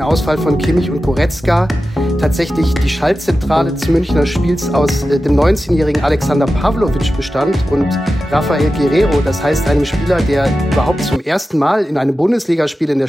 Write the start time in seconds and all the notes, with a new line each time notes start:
0.10 F#1 E3 A3 C#4 F#4, kick, closed hi-hat
0.24 closed hi-hat
0.37 E3 A3 C#4 F#4
0.50 F#1, closed hi-hat
0.64 F#2, finger snap, kick, closed hi-hat
0.77 F#2, closed hi-hat
1.03 F#1, closed hi-hat
1.17 kick, closed hi-hat
1.30 closed hi-hat
1.43 A1
1.57 closed hi-hat
1.70 A1, finger snap, kick, closed hi-hat
1.83 closed hi-hat
1.96 C#2 F3 B3 C#4 G#4
2.10 closed hi-hat
2.23 kick, closed hi-hat
2.36 closed hi-hat
2.49 F3 B3 C#4 G#4
2.63 C#2, closed hi-hat
2.76 B1, finger snap, kick, closed hi-hat
2.89 closed hi-hat
3.16 closed hi-hat
3.29 kick, closed hi-hat
3.42 C#2, closed hi-hat
3.56 C#3
3.69 closed hi-hat
3.82 C#2, finger snap, kick, closed hi-hat
3.96 closed hi-hat
4.09 B1 F3 B3 C#4 G#4
4.22 closed hi-hat
4.35 C#2 F3 B3 C#4 F4, kick, closed hi-hat
4.49 closed hi-hat
4.62 F3 B3 C#4 G#4
4.75 C#2, closed hi-hat
4.89 C#3, finger snap, kick, closed hi-hat
5.02 C#3, closed hi-hat
5.28 C#2, closed hi-hat
5.42 kick, closed hi-hat
5.55 closed hi-hat
5.68 B1
5.82 closed hi-hat
5.95 C#2, finger snap, kick, closed hi-hat
6.08 C#2, closed hi-hat
6.21 C#3 F3 B3 C#4 G#4
6.34 closed hi-hat
6.48 F#1 E3 A3 C#4 F#4 C#5 E5 A5, kick, snare, closed hi-hat
6.61 F#3, closed hi-hat
6.74 E3
6.88 E1, closed hi-hat
7.01 F#1, kick, snare, closed hi-hat
7.14 C#4, closed hi-hat
7.41 E4, closed hi-hat
7.54 kick, snare, closed hi-hat
7.67 F#1, closed hi-hat
7.81 F#2 E3
7.94 closed hi-hat
8.07 F#1 E3, kick, snare, closed hi-hat
8.21 C#5, closed hi-hat
8.33 E1 E3 A3 C#4 A4
8.47 F#3, closed hi-hat
8.60 F#1 E3 A3 C#4 F#4, kick, snare, closed hi-hat, shaker
8.74 F#3, closed hi-hat, shaker
8.87 E3, shaker
9.00 F#1, closed hi-hat, shaker
9.13 F#2, kick, snare, closed hi-hat, shaker
9.27 F#2 C#4, closed hi-hat, shaker
9.40 shaker
9.53 F#1 E4, closed hi-hat, shaker
9.66 kick, snare, closed hi-hat, shaker
9.80 closed hi-hat, shaker
9.93 A1 E3, snare, shaker
10.06 closed hi-hat, shaker
10.19 A1 E3, kick, snare, closed hi-hat, shaker
10.33 C#5, closed hi-hat, shaker
10.46 D2 D3 A3 C#4 F#4 F#5, snare, shaker
10.59 F#3, closed hi-hat, shaker
10.72 D3 A3 C#4 F#4 A4, kick, snare, closed hi-hat, shaker
10.86 F#3, muted clean electric guitar stroke, closed hi-hat, shaker
10.99 D3, muted clean electric guitar stroke, snare, open hi-hat, shaker
11.12 E2 C#4 F#4 A4, shaker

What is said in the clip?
Ausfall von Kimmich und Goretzka tatsächlich die Schaltzentrale des Münchner Spiels aus äh, dem 19-jährigen Alexander Pavlovic bestand und Rafael Guerrero, das heißt einem Spieler, der überhaupt zum ersten Mal in einem Bundesligaspiel in der